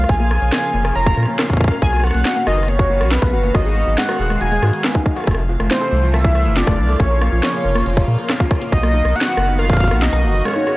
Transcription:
Already playing: F4 F5
0.04 cross-stick
0.09 A#1 C#3 F3 C#4 A#4 G#5, kick, closed hi-hat
0.20 A#3
0.31 A#4, cross-stick
0.42 A#1 C#5, closed hi-hat
0.52 A#3, cross-stick, snare, closed hi-hat
0.63 A#4
0.74 F1 A#3
0.85 A#4, cross-stick
0.96 F1 C#5 A#5, closed hi-hat
1.06 A#3, kick, cross-stick
1.09 cross-stick
1.12 cross-stick
1.15 cross-stick
1.17 A#2 A#4, cross-stick
1.20 cross-stick
1.23 cross-stick
1.25 A#3, cross-stick
1.39 A#4, cross-stick, snare, closed hi-hat
1.50 C#5, kick, closed hi-hat
1.53 kick
1.57 kick, cross-stick
1.60 A#3, kick
1.64 kick
1.68 A#4, kick, closed hi-hat
1.82 B1 D#3 A#3 B3 F#4 G#5, kick, closed hi-hat
1.93 F#4, cross-stick
1.96 cross-stick
2.00 cross-stick
2.03 A#4 F#5, cross-stick
2.07 cross-stick
2.11 cross-stick
2.14 B1 A#3, cross-stick, closed hi-hat
2.25 F#4, snare, closed hi-hat
2.36 A#3
2.47 F#1 F#4 D#5, cross-stick
2.58 A#4
2.63 cross-stick
2.68 A#3 C#5, closed hi-hat
2.79 F#4, kick, closed hi-hat
2.90 A#3
3.01 B1 F#4, cross-stick, closed hi-hat
3.03 closed hi-hat
3.06 closed hi-hat
3.09 snare, closed hi-hat
3.11 A#4 B4, closed hi-hat
3.14 closed hi-hat
3.17 closed hi-hat
3.20 B1 A#3, kick, cross-stick, closed hi-hat
3.22 closed hi-hat
3.30 F#1 F#4, closed hi-hat
3.44 A#3, closed hi-hat
3.55 G#1 D#3 G#3 F#4 D#5, kick, cross-stick, closed hi-hat
3.65 G#4, closed hi-hat
3.76 G#3
3.87 G#1 F#4
3.98 G#3 F#5, snare, closed hi-hat
4.09 F#4, cross-stick
4.11 cross-stick
4.14 cross-stick
4.17 D#1 G#4, cross-stick
4.30 G#3, cross-stick
4.41 D#1 F#4 G#5, closed hi-hat
4.52 G#3, closed hi-hat
4.63 G#2 F#4, cross-stick
4.73 G#4, closed hi-hat
4.84 B4, cross-stick, snare, closed hi-hat
4.87 closed hi-hat
4.90 closed hi-hat
4.92 D#4, kick, closed hi-hat
5.00 closed hi-hat
5.03 D#4, kick, closed hi-hat
5.16 F#4, cross-stick, closed hi-hat
5.20 cross-stick
5.24 F1 A4, kick, cross-stick
5.27 C3 E3 F3 A3, cross-stick, closed hi-hat
5.31 cross-stick
5.34 A3, cross-stick
5.49 F4
5.60 F1 A3, cross-stick, closed hi-hat
5.70 E4 C5, snare, closed hi-hat
5.81 A4, cross-stick
5.92 C2 A3
6.03 F4
6.13 A3 E5, cross-stick, closed hi-hat
6.16 closed hi-hat
6.19 closed hi-hat
6.22 E4, kick, closed hi-hat
6.35 A4, cross-stick
6.46 F1 A3, closed hi-hat
6.57 F4 D5, snare, closed hi-hat
6.68 F1 A3, kick, cross-stick, closed hi-hat
6.78 C2 E4
6.89 A4, cross-stick, closed hi-hat
6.93 cross-stick
6.96 A#1 C#3 A#3 F4 C#5, kick, cross-stick, closed hi-hat
7.11 A#4
7.21 A#3, cross-stick
7.32 A#1 F4
7.43 C#5, cross-stick, snare, closed hi-hat
7.54 A#3
7.65 F1 A#4
7.75 A#3, cross-stick
7.86 F1 F4, closed hi-hat
7.90 closed hi-hat
7.93 C#5, kick, cross-stick, closed hi-hat
7.97 closed hi-hat
8.01 closed hi-hat
8.04 A#2 A#3, closed hi-hat
8.18 A#4, closed hi-hat
8.29 A#3, cross-stick, snare, closed hi-hat
8.35 closed hi-hat
8.40 F4, kick
8.51 C#5, kick, cross-stick
8.62 A#3, closed hi-hat
8.72 B1 D#3 B3 F#4 D#5, kick, closed hi-hat
8.83 A#3, cross-stick
8.94 D#4
9.05 B1 A#4, cross-stick, closed hi-hat
9.16 A#3 F#5, closed hi-hat
9.21 snare
9.26 F#4
9.37 F#1 A#3, cross-stick
9.48 D#4
9.59 A#4 F5, cross-stick, closed hi-hat
9.64 cross-stick
9.70 A#3, kick, cross-stick
9.73 kick, cross-stick
9.77 F#4, kick
9.80 kick
9.84 kick
9.88 B1 A#3, kick, cross-stick, closed hi-hat
10.02 D#4 D#5, snare, closed hi-hat
10.13 B1 A#4, cross-stick, closed hi-hat
10.24 F#1 A#3
10.34 F#4, closed hi-hat
10.45 D#3 G#3 B3 C#5, cross-stick, closed hi-hat
10.48 cross-stick
10.51 cross-stick
10.53 D#4, cross-stick
10.56 cross-stick
10.59 cross-stick
10.61 cross-stick
10.64 G#4, cross-stick
10.67 cross-stick

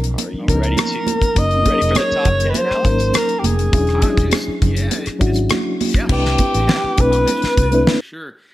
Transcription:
Already playing: B1 F3 B3 C#4 D#4 A#4
0.04 closed hi-hat
0.18 closed hi-hat, muted conga
0.34 muted fingered electric bass stroke
0.46 C#2 F3 B3 C#4 D#4 A#4, kick, closed hi-hat
0.63 closed hi-hat
0.77 cross-stick, closed hi-hat, high conga
0.92 closed hi-hat
1.07 closed hi-hat, high conga
1.22 kick, closed hi-hat
1.34 F#1 F#3 A#3 C#4 D#4 A#4, kick, closed hi-hat, muted conga
1.39 D#5
1.51 closed hi-hat
1.64 F#3 A#3 C#4 D#4 G#4, kick, closed hi-hat, muted conga
1.74 A#4
1.82 F1, closed hi-hat
1.95 C#5, cross-stick, closed hi-hat, high conga
2.12 muted fingered electric bass stroke
2.25 F#1, kick, closed hi-hat, low conga
2.40 closed hi-hat
2.50 B4
2.54 C5, closed hi-hat, muted conga
2.71 muted fingered electric bass stroke, cross-stick
2.83 G#1 F#3 A#3 C#4 D#4 A#4, kick, closed hi-hat, muted conga
3.00 closed hi-hat
3.14 A#4, cross-stick, closed hi-hat, high conga
3.29 closed hi-hat
3.39 G4
3.44 F1 G#4, closed hi-hat, high conga
3.59 closed hi-hat
3.71 E1 F#3 C#4 D4 E4 G#4, kick, closed hi-hat, muted conga
3.87 cross-stick, closed hi-hat
4.01 F#3 C#4 D4 E4 G#4, kick, closed hi-hat, muted conga
4.17 E1, kick, closed hi-hat
4.31 cross-stick, closed hi-hat, high conga
4.48 muted fingered electric bass stroke
4.62 F#1, kick, closed hi-hat, low conga
4.76 closed hi-hat
4.91 closed hi-hat, muted conga
5.06 muted fingered electric bass stroke, cross-stick, closed hi-hat
5.19 G#1 F#3 C#4 D4 E4 F#4, kick, closed hi-hat
5.36 closed hi-hat
5.50 cross-stick, closed hi-hat, high conga
5.80 open hi-hat, high conga
5.94 kick, closed hi-hat
6.08 C2 A3 C4 D4 E4 G4 B4, kick, crash, muted conga
6.25 snare
6.38 kick, closed hi-hat, muted conga
6.54 A1, closed hi-hat
6.69 snare, high conga
6.84 muted fingered electric bass stroke
6.96 B1 A3 C4 D4 E4 B4, kick, closed hi-hat
7.01 B4
7.13 closed hi-hat
7.27 closed hi-hat, muted conga
7.42 muted fingered electric bass stroke, snare, closed hi-hat
7.57 C2, kick, closed hi-hat, muted conga
7.71 A3 C4 D4 E4 B4, closed hi-hat
7.87 snare, high conga

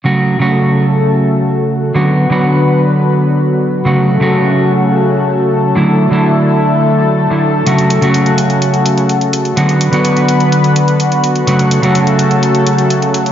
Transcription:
0.04 C#3 F#3 A3 F#4 A4
0.39 C#3 F#3 A3 F#4
1.94 D3 F#3 B3 F#4 B4
2.30 D3 F#3 B3 F#4
3.85 C#3 F#3 A3 F#4 A4
4.20 C#3 F#3 A3 F#4
5.75 D3 F#3 A3 E4
6.11 D3 F#3 A3 E4
7.30 D3 F#3 A3 E4
7.66 C#3 F#3 A3 F#4, closed hi-hat
7.78 closed hi-hat
7.90 closed hi-hat
8.01 C#3 F#3 A3 F#4, closed hi-hat
8.14 closed hi-hat
8.26 closed hi-hat
8.38 closed hi-hat
8.50 closed hi-hat
8.62 closed hi-hat
8.74 closed hi-hat
8.86 closed hi-hat
8.98 closed hi-hat
9.09 closed hi-hat
9.21 closed hi-hat
9.33 closed hi-hat
9.45 closed hi-hat
9.56 D3 F#3 B3 F#4 B4, closed hi-hat
9.69 closed hi-hat
9.81 closed hi-hat
9.92 D3 F#3 B3 F#4, closed hi-hat
10.05 closed hi-hat
10.17 closed hi-hat
10.28 closed hi-hat
10.40 closed hi-hat
10.52 closed hi-hat
10.64 closed hi-hat
10.76 closed hi-hat
10.88 closed hi-hat
11.00 closed hi-hat
11.12 closed hi-hat
11.24 closed hi-hat
11.36 closed hi-hat
11.47 C#3 F#3 A3 F#4 A4, closed hi-hat
11.59 closed hi-hat
11.71 closed hi-hat
11.82 C#3 F#3 A3 F#4, closed hi-hat
11.95 closed hi-hat
12.07 closed hi-hat
12.19 closed hi-hat
12.31 closed hi-hat
12.43 closed hi-hat
12.55 closed hi-hat
12.67 closed hi-hat
12.78 closed hi-hat
12.90 closed hi-hat
13.02 closed hi-hat
13.14 closed hi-hat
13.26 closed hi-hat

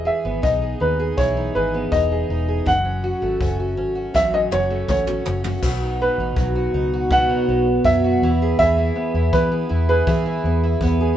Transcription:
Already playing: E3
0.05 G#4 E5
0.25 G#1 B3
0.42 B1 D#4 D#5, kick
0.62 G#4
0.80 D#2 D#4 B4
1.00 G#4
1.17 B1 E3 C#5, kick
1.37 D#4
1.55 G#1 G#4 B4
1.74 B3
1.92 E1 D#4 D#5, kick
2.12 G#4
2.29 E1 D#4
2.48 G#4
2.66 F#1 F#2 F#5, kick
2.85 C#4
3.04 F#4
3.22 G#1 A3
3.41 F#1 C#4, kick
3.60 F#4
3.77 G#1 C#4
3.95 F#4
4.14 A1 F#2 E5, kick, snare
4.33 C#4 D#5
4.51 F#1 F#4 C#5, high tom
4.70 A3
4.88 A1 C#4 C#5, kick, mid tom
5.07 F#4, mid tom
5.25 F#1 C#4, floor tom
5.44 F#4, floor tom
5.62 B1 B2 F#4, kick, crash
5.82 D#4
6.01 B3 B4
6.18 A1 D#4
6.36 B1 F#3, kick
6.56 F#4
6.74 C#2 D#4
6.93 F#4
7.11 B2 F#4 F#5, kick
7.29 D#4
7.48 B1 B3
7.85 F#2 F#3 E5, kick
8.04 F#4
8.22 E2 E3
8.42 G#4
8.59 E2 E3 G#4 E5, kick
8.78 E4
8.95 B3
9.14 E2 E4
9.33 E3 B3 B4, kick
9.52 G#4
9.69 E2 E4
9.89 G#4 B4
10.07 E3 G#4, kick
10.26 E4
10.44 E2 B3
10.63 E4
10.81 E2 B3, kick
11.01 G#4

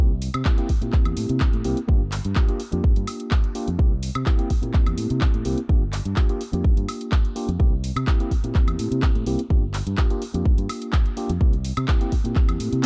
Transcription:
Already playing: C2 A#3 C4
0.00 E4 G4
0.22 open hi-hat
0.34 C3, closed hi-hat, high woodblock
0.45 A#3 C4 E4 G4, kick, clap
0.58 A#3 C4 E4 G4, closed hi-hat
0.69 muted fingered electric bass stroke, kick, open hi-hat
0.81 A#2 A#3 C4 E4 G4, closed hi-hat
0.92 kick, clap
1.05 E2, closed hi-hat, high woodblock
1.17 A2, open hi-hat
1.29 C3, closed hi-hat
1.40 kick, clap
1.53 A2, closed hi-hat
1.64 C2 A#3 C4 E4 G4, open hi-hat
1.77 closed hi-hat
1.88 G1 A#3 D4 F4 G4, kick
2.12 clap, open hi-hat
2.25 G2, closed hi-hat
2.35 A#3 D4 F4 G4, kick, clap
2.48 A#3 D4 F4 G4, closed hi-hat
2.60 open hi-hat
2.72 F2 A#3 D4 F4 G4, closed hi-hat
2.84 G2, kick
2.96 G2, closed hi-hat
3.07 open hi-hat, high woodblock
3.20 closed hi-hat
3.31 kick, clap
3.44 closed hi-hat
3.55 A#3 D4 F4 G4, open hi-hat
3.68 F2, closed hi-hat
3.78 A#3 C4 E4 G4, kick
4.03 open hi-hat
4.15 C3, closed hi-hat, high woodblock
4.26 A#3 C4 E4 G4, kick, clap
4.38 A#3 C4 E4 G4, closed hi-hat
4.50 muted fingered electric bass stroke, kick, open hi-hat
4.62 A#2 A#3 C4 E4 G4, closed hi-hat
4.74 kick, clap
4.87 E2, closed hi-hat, high woodblock
4.98 A2, open hi-hat
5.10 C3, closed hi-hat
5.21 kick, clap
5.34 A2, closed hi-hat
5.45 C2 A#3 C4 E4 G4, open hi-hat
5.58 closed hi-hat
5.69 G1 A#3 D4 F4 G4, kick
5.93 clap, open hi-hat
6.05 G2, closed hi-hat
6.16 A#3 D4 F4 G4, kick, clap
6.29 A#3 D4 F4 G4, closed hi-hat
6.41 open hi-hat
6.52 F2 A#3 D4 F4 G4, closed hi-hat
6.64 G2, kick
6.77 G2, closed hi-hat
6.89 open hi-hat, high woodblock
7.01 closed hi-hat
7.12 kick, clap
7.25 closed hi-hat
7.35 A#3 D4 F4 G4, open hi-hat
7.48 F2, closed hi-hat
7.59 C2 A#3 C4 E4 G4, kick
7.84 open hi-hat
7.96 C3, closed hi-hat, high woodblock
8.07 A#3 C4 E4 G4, kick, clap
8.20 A#3 C4 E4 G4, closed hi-hat
8.31 muted fingered electric bass stroke, kick, open hi-hat
8.43 A#2 A#3 C4 E4 G4, closed hi-hat
8.55 kick, clap
8.68 E2, closed hi-hat, high woodblock
8.79 A2, open hi-hat
8.91 C3, closed hi-hat
9.02 kick, clap
9.15 A2, closed hi-hat
9.26 C2 A#3 C4 E4 G4, open hi-hat
9.39 closed hi-hat
9.50 G1 A#3 D4 F4 G4, kick
9.74 clap, open hi-hat
9.87 G2, closed hi-hat
9.97 A#3 D4 F4 G4, kick, clap
10.10 A#3 D4 F4 G4, closed hi-hat
10.22 open hi-hat
10.34 F2 A#3 D4 F4 G4, closed hi-hat
10.45 G2, kick
10.58 G2, closed hi-hat
10.69 open hi-hat, high woodblock
10.82 closed hi-hat
10.93 kick, clap
11.06 closed hi-hat
11.17 A#3 D4 F4 G4, open hi-hat
11.29 F2, closed hi-hat
11.41 A#3 C4 E4 G4, kick
11.53 closed hi-hat
11.64 open hi-hat
11.77 C3, closed hi-hat, high woodblock
11.88 A#3 C4 E4 G4, kick, clap
12.01 A#3 C4 E4 G4, closed hi-hat
12.12 muted fingered electric bass stroke, kick, open hi-hat
12.24 A#2 A#3 C4 E4 G4, closed hi-hat
12.36 kick, clap
12.49 E2, closed hi-hat, high woodblock
12.60 A2, open hi-hat
12.72 C3, closed hi-hat

